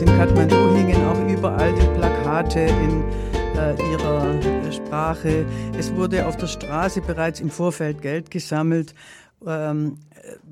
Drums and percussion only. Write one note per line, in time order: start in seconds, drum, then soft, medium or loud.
0.06 kick medium
0.06 closed hi-hat soft
0.27 closed hi-hat soft
0.49 cross-stick soft
0.49 closed hi-hat soft
0.71 closed hi-hat soft
0.93 kick medium
0.93 cross-stick soft
0.93 closed hi-hat medium
1.14 closed hi-hat soft
1.36 closed hi-hat soft
1.58 kick soft
1.58 closed hi-hat soft
1.80 kick medium
1.80 cross-stick soft
1.80 closed hi-hat medium
2.01 closed hi-hat soft
2.23 closed hi-hat soft
2.45 kick soft
2.45 closed hi-hat soft
2.67 kick soft
2.67 cross-stick medium
2.67 closed hi-hat soft
2.89 closed hi-hat soft
3.12 closed hi-hat soft
3.33 kick soft
3.33 cross-stick soft
3.33 closed hi-hat soft
3.55 kick medium
3.55 closed hi-hat soft
3.77 closed hi-hat soft
3.98 cross-stick soft
3.98 closed hi-hat soft
4.19 closed hi-hat soft
4.41 kick soft
4.41 cross-stick medium
4.41 closed hi-hat medium
4.63 closed hi-hat soft
4.85 closed hi-hat soft
5.07 kick soft
5.07 closed hi-hat soft
5.29 kick soft
5.29 cross-stick medium
5.29 closed hi-hat soft
5.51 closed hi-hat soft
5.73 closed hi-hat soft
5.95 closed hi-hat soft
6.16 kick soft
6.16 cross-stick soft
6.16 closed hi-hat soft
6.38 closed hi-hat soft
6.60 closed hi-hat soft
6.81 kick soft
6.81 cross-stick medium
6.81 closed hi-hat soft
7.03 kick soft
7.03 closed hi-hat soft
7.25 closed hi-hat soft
7.47 cross-stick soft
7.47 closed hi-hat soft
7.68 closed hi-hat soft
7.89 kick soft
7.89 cross-stick soft
7.89 closed hi-hat soft
8.11 closed hi-hat soft
8.33 closed hi-hat soft
8.54 kick soft
8.54 closed hi-hat soft
8.76 kick soft
8.76 cross-stick medium
8.76 closed hi-hat soft
8.98 closed hi-hat soft
9.20 closed hi-hat soft
9.41 kick soft
9.41 closed hi-hat soft